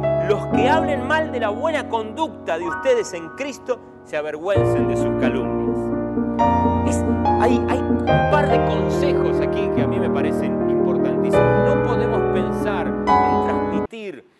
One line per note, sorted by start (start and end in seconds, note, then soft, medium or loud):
0.00 0.52 C#2 soft
0.00 0.52 D#4 soft
0.00 0.52 F#4 soft
0.00 0.55 E5 medium
0.00 0.59 G#5 medium
0.51 4.50 F#2 soft
0.51 4.51 A#3 soft
0.51 4.51 C#4 soft
0.51 4.51 D#4 soft
0.51 4.10 F#5 medium
0.55 4.52 F#4 soft
2.62 4.52 A#5 soft
2.62 4.54 C#6 soft
2.68 4.56 D#6 soft
2.68 4.57 F#6 soft
4.54 6.37 A#1 soft
4.54 5.43 F4 medium
4.54 6.36 A#4 medium
4.54 6.39 D5 medium
4.78 5.13 A#3 soft
5.00 5.35 D4 soft
5.22 5.58 A#3 soft
5.45 5.82 F4 soft
5.67 6.07 A#3 soft
5.92 6.31 D4 soft
6.17 6.55 A#3 soft
6.39 6.77 F2 soft
6.39 7.23 D5 medium
6.39 7.23 F5 medium
6.39 7.27 A#5 medium
6.64 6.99 A#3 soft
6.86 7.20 D4 soft
7.07 7.40 A#3 soft
7.25 7.61 F4 soft
7.25 8.09 G#5 medium
7.50 7.82 A#3 soft
7.70 8.03 D4 soft
7.89 8.10 A#3 soft
8.07 9.73 D#2 medium
8.07 8.48 C5 medium
8.07 8.48 D#5 medium
8.07 8.50 G5 medium
8.31 8.64 G3 soft
8.50 8.86 D#4 soft
8.50 10.94 A#4 medium
8.50 10.94 C5 medium
8.50 10.97 F5 medium
8.72 9.07 G3 soft
8.93 9.27 F4 soft
9.14 9.48 G3 soft
9.36 9.69 D#4 soft
9.57 9.90 G3 soft
9.77 10.10 A#2 soft
9.99 10.32 G3 soft
10.19 10.52 D#4 soft
10.39 10.71 G3 soft
10.61 10.91 F4 soft
10.80 11.10 G3 soft
10.99 11.29 D#4 soft
11.17 11.36 G3 soft
11.33 13.04 B1 medium
11.33 13.04 G#4 medium
11.33 13.04 B4 medium
11.33 13.07 D5 medium
11.55 11.86 G#3 soft
11.74 12.06 D4 soft
11.93 12.27 G#3 soft
12.14 12.50 F#4 soft
12.36 12.75 G#3 soft
12.61 13.00 D4 soft
12.85 13.22 G#3 soft
13.07 13.45 F#2 soft
13.07 13.86 F#5 medium
13.07 13.86 G#5 medium
13.07 13.86 B5 medium
13.32 13.65 G#3 soft
13.52 13.86 D4 soft
13.73 13.86 G#3 soft